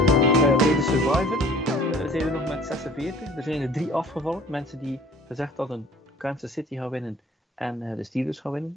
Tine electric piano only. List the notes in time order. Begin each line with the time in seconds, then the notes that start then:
0.07 D4 E4 G4 A#4
0.15 B3
1.67 D4 E4 G4 C5
2.20 C4 E4 F#4 B4
4.32 D4 E4 G4 B4
5.38 D4 F#4 A4 B4